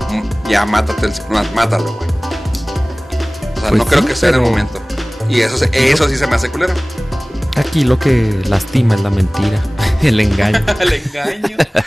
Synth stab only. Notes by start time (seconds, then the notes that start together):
0.01 E4 F4 G4 C5
0.45 E4 F4 G4 C5
0.90 E4 F4 G4 C5
0.98 C4 D4 G4 B4
1.79 C4 D4 G4 B4
2.23 C4 D4 G4 B4
2.67 C4 D4 G4 B4
2.76 E4 F4 G4 C5
3.56 E4 F4 G4 C5
3.87 E4 F4 G4 C5
4.01 E4 F4 G4 B4
4.53 C4 D4 G4 B4
5.34 C4 D4 G4 B4
5.79 C4 D4 G4 B4
6.23 C4 D4 G4 B4
6.31 E4 F4 G4 C5
7.12 E4 F4 G4 C5
7.56 E4 F4 G4 C5
8.01 E4 F4 G4 C5
8.09 C4 D4 G4 B4
8.90 C4 D4 G4 B4
9.34 C4 D4 G4 B4
9.79 C4 D4 G4 B4
9.87 E4 F4 G4 C5
10.67 E4 F4 G4 C5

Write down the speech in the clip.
ya mátate mátalo, güey. O sea, pues no creo que sea en el momento. Y eso, eso sí se me hace culero. Aquí lo que lastima es la mentira, el engaño. el engaño.